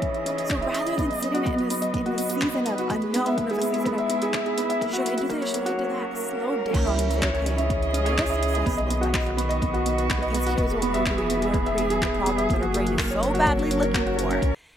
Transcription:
Already playing: analog synth bass C#2, string quartet E3 C#4 G#4 D#5, felt piano C#4 E4 C#5
0.02 felt piano C#4, kick, closed hi-hat
0.14 felt piano E4, closed hi-hat
0.26 felt piano C#4, closed hi-hat
0.37 felt piano C#5, closed hi-hat
0.49 felt piano C#4, kick, clap, closed hi-hat
0.61 felt piano E4, closed hi-hat
0.74 felt piano C#4, closed hi-hat
0.86 felt piano E4, closed hi-hat
0.97 string quartet F#3, felt piano B3, kick, closed hi-hat
1.10 felt piano D#5, closed hi-hat
1.18 string quartet B3, felt piano B3
1.23 closed hi-hat
1.34 felt piano F#4, closed hi-hat
1.46 felt piano B3, kick, closed hi-hat
1.58 felt piano F#4, closed hi-hat
1.64 string quartet B4
1.70 felt piano B3, closed hi-hat
1.82 felt piano D#5, closed hi-hat
1.94 felt piano B3, kick, closed hi-hat
2.06 felt piano F#4, closed hi-hat
2.18 felt piano B3, closed hi-hat
2.30 felt piano F#4, closed hi-hat
2.41 felt piano B3, kick, clap, closed hi-hat
2.54 felt piano D#5, closed hi-hat
2.66 felt piano B3, closed hi-hat
2.78 felt piano F#4, closed hi-hat
2.89 string quartet G#3, felt piano B3, kick, closed hi-hat
3.02 felt piano G#4, closed hi-hat
3.14 felt piano B3, closed hi-hat
3.20 string quartet E4
3.26 felt piano E5, closed hi-hat
3.38 felt piano B3, kick, closed hi-hat
3.50 felt piano G#4, closed hi-hat
3.62 felt piano B3, closed hi-hat
3.74 felt piano G#4, closed hi-hat
3.86 felt piano B3, kick, closed hi-hat
3.98 felt piano E5, closed hi-hat
4.10 felt piano B3, closed hi-hat
4.22 felt piano G#4, closed hi-hat
4.33 felt piano B3, kick, clap, closed hi-hat
4.46 felt piano G#4, closed hi-hat
4.58 felt piano B3, closed hi-hat
4.69 felt piano E5, closed hi-hat
4.81 string quartet F#3, felt piano A#3, kick, closed hi-hat
4.93 felt piano F#4, closed hi-hat
5.05 felt piano A#3, closed hi-hat
5.17 felt piano F#4, closed hi-hat
5.25 string quartet A#3
5.29 felt piano A#3, kick, closed hi-hat
5.42 felt piano C#5, closed hi-hat
5.54 felt piano A#3, closed hi-hat
5.66 string quartet C#4 A#4, felt piano F#4, closed hi-hat
6.74 analog synth bass C#2, string quartet E3, felt piano C#4, kick, closed hi-hat, crash
6.86 felt piano E4, closed hi-hat
6.98 felt piano C#4, closed hi-hat
7.10 felt piano E4, closed hi-hat
7.22 felt piano C#4, kick, clap, closed hi-hat
7.34 felt piano C#5, closed hi-hat
7.41 string quartet D#5
7.46 felt piano C#4, closed hi-hat
7.57 felt piano E4, string quartet G#4, closed hi-hat
7.69 felt piano C#4, kick, closed hi-hat
7.81 felt piano E4, closed hi-hat
7.93 felt piano C#4, closed hi-hat
8.05 felt piano C#5, closed hi-hat
8.18 felt piano C#4, kick, clap, closed hi-hat
8.30 felt piano E4, closed hi-hat
8.42 felt piano C#4, closed hi-hat
8.54 felt piano E4, closed hi-hat
8.66 analog synth bass B1, string quartet D#3, felt piano B3, kick, closed hi-hat
8.77 felt piano D#5, closed hi-hat
8.89 felt piano B3, string quartet B3, closed hi-hat
9.01 felt piano F#4, closed hi-hat
9.07 string quartet F#4 B4
9.14 felt piano B3, kick, clap, closed hi-hat
9.26 felt piano F#4, closed hi-hat
9.37 felt piano B3, closed hi-hat
9.49 felt piano D#5, closed hi-hat
9.62 felt piano B3, kick, closed hi-hat
9.73 felt piano F#4, closed hi-hat
9.86 felt piano B3, closed hi-hat
9.98 felt piano F#4, closed hi-hat
10.10 felt piano B3, kick, clap, closed hi-hat
10.22 felt piano D#5, closed hi-hat
10.34 felt piano B3, closed hi-hat
10.46 felt piano F#4, closed hi-hat
10.58 analog synth bass E1, string quartet E3, felt piano B3, kick, closed hi-hat
10.70 felt piano G#4, closed hi-hat
10.82 felt piano B3, closed hi-hat
10.94 felt piano E5, closed hi-hat
11.06 felt piano B3, kick, clap, closed hi-hat
11.18 felt piano G#4, closed hi-hat
11.30 felt piano B3, closed hi-hat
11.42 felt piano G#4, string quartet G#4, closed hi-hat
11.54 felt piano B3, kick, closed hi-hat
11.66 felt piano E5, closed hi-hat
11.78 felt piano B3, closed hi-hat
11.90 felt piano G#4, closed hi-hat
12.02 felt piano B3, kick, clap, closed hi-hat
12.14 felt piano G#4, closed hi-hat
12.26 felt piano B3, closed hi-hat
12.38 felt piano E5, closed hi-hat
12.49 analog synth bass F#1, string quartet F#3, felt piano A#3, kick, closed hi-hat
12.62 felt piano F#4, closed hi-hat
12.74 felt piano A#3, closed hi-hat
12.86 felt piano F#4, closed hi-hat
12.98 felt piano A#3, string quartet C#4, kick, clap, closed hi-hat
13.10 felt piano C#5, closed hi-hat
13.23 felt piano A#3, closed hi-hat
13.27 string quartet A#4
13.34 felt piano F#4, string quartet C#5, closed hi-hat
13.46 felt piano A#3, kick, closed hi-hat
13.59 felt piano F#4, closed hi-hat
13.71 felt piano C#5, closed hi-hat
13.83 felt piano A#4, closed hi-hat
13.94 felt piano F#4, kick, clap, closed hi-hat
14.06 felt piano F#4, closed hi-hat
14.19 felt piano F#4, closed hi-hat
14.30 felt piano C#4, closed hi-hat
14.42 analog synth bass C#2, string quartet E3, felt piano C#4, kick, closed hi-hat

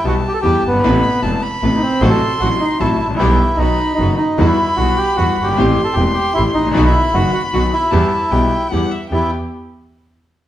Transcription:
0.04 double bass B1, grand piano B1 B2 E3 G3 B3 G4, string section E4 G4 B4, bandoneon F#4, violin A5
0.28 bandoneon G4
0.34 bandoneon A4
0.42 grand piano E2 E3 G3 B3 G4, double bass E2, string section E4 G4 B4, bandoneon G4
0.64 double bass G1, bandoneon B3
0.69 grand piano F#1 G1
0.79 grand piano G#1, violin B5
0.83 double bass A1, grand piano A1 A2 C3 A3 B3 E4, string section C4 A4 B4
1.22 grand piano E1 E2 C3 A3 B3 E4, double bass E1, string section C4 A4 B4, violin A5
1.42 violin B5
1.62 double bass A1, grand piano A1 A2 C3 A3 B3 E4, string section C4 A4 B4
1.76 bandoneon D#4
1.82 bandoneon C4
2.01 double bass A1, grand piano A1 A2 C3 F#3 A3 F#4, string section C4 F#4 A4, violin C6
2.10 bandoneon A4
2.40 double bass A1, grand piano A1 A2 C3 F#3 A3 F#4, string section C4 F#4 A4, bandoneon F#4
2.60 bandoneon D#4
2.79 double bass A1, grand piano A1 A2 C3 F#3 A3 F#4, string section C4 F#4 A4, bandoneon E4, violin A5
2.98 double bass A1, bandoneon E4
3.05 grand piano G#1
3.10 grand piano A1
3.14 grand piano A#1, bandoneon E4
3.19 grand piano B1 B2 E3 G3 B3 G4, double bass B1, string section B3 E4 G4, violin G5
3.57 double bass B1, grand piano B1 B2 D#3 F#3 B3 F#4, string section B3 D#4 F#4, bandoneon D#4, violin B5
3.95 grand piano F#1 F#2 D#3 B3, bandoneon D#4
3.99 double bass F#1, grand piano F#3 F#4, string section B3 D#4 F#4
4.17 bandoneon D#4
4.38 grand piano E2 E3 G3 B3 F#4, double bass E2, string section G3 E4 F#4, violin B5
4.44 bandoneon E4
4.76 grand piano B1 B2 E3 G3 B3 F#4, double bass B1, string section G3 E4 F#4, bandoneon F#4
4.97 bandoneon G4
5.16 double bass E2, grand piano E2 E3 G3 B3 F#4, string section G3 E4 F#4, bandoneon F#4
5.38 double bass G1
5.43 grand piano F#1, bandoneon G4
5.48 grand piano G1
5.53 grand piano G#1
5.58 double bass A1, grand piano A1 A2 E3 A3 C4 G4, string section A3 C4 G4, violin C6
5.84 bandoneon A4
5.93 double bass E1, grand piano E2 E3 A3, bandoneon G4
5.97 grand piano E1 C4 G4, string section A3 C4 G4
6.14 bandoneon G4
6.34 grand piano A1 A2 E3 A3 C4 G4, double bass A1, string section A3 C4 G4, bandoneon E4
6.54 double bass A1, bandoneon D#4
6.61 grand piano G#1
6.66 grand piano A1
6.71 grand piano A#1 B1 B2 D#3 F#3 B3 F#4, string section B3, violin B5
6.75 double bass B1, string section D#4 F#4
6.86 bandoneon E4
7.14 double bass F#1, grand piano F#1 F#2 D#3 F#3 B3 F#4, string section B3 D#4 F#4, bandoneon F#4
7.33 bandoneon F#4
7.53 double bass B1, grand piano B1 B2 D#3 F#3 B3 F#4, string section B3 D#4 F#4, bandoneon F#4
7.73 bandoneon E4
7.91 double bass E2, grand piano E2 E3 G3 B3 G4, string section B3 E4 G4, violin A5
8.31 double bass B1, grand piano B1 B2 E3 G3 B3 G4, string section B3 E4 G4, violin G5
8.72 double bass E2, grand piano E2 E3 G3 B3 G4, string section B3 E4 G4, violin F#5
8.91 violin E5
9.10 double bass E2, grand piano E2 B3 E4 G4, string section B3 E4 G4, bandoneon E4, violin G5

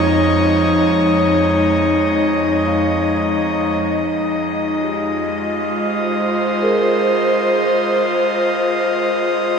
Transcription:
Already playing: analog synth pad F2 G#3 D#4 C#5 D#5, synth drone F3, celesta A#4
1.78 celesta D#5
2.67 celesta F5
3.94 celesta D#4
4.56 analog synth pad F4
4.83 celesta G4
5.69 analog synth pad C5
6.62 celesta G#4 A#4

